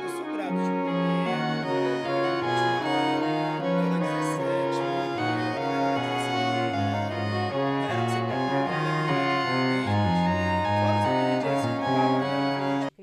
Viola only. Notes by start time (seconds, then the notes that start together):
0.06 F4
0.25 D#4
0.45 C#4
1.26 A#3
1.66 F#4
2.04 F4
2.83 D#4
3.61 C#4
4.01 D#4
4.40 F4
5.17 D#4
5.56 C#4